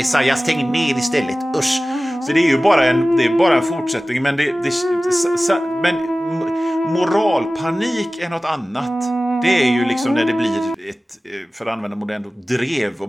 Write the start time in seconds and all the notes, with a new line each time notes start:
0.01 C4
0.08 B3
1.21 C4
1.95 D4
2.03 C4
2.12 B3
2.21 C4
2.29 E4
2.98 F4
3.13 E4
3.36 F4
3.51 E4
4.45 F4
5.53 E4
6.07 E4
8.75 B3
9.77 C4
10.04 E4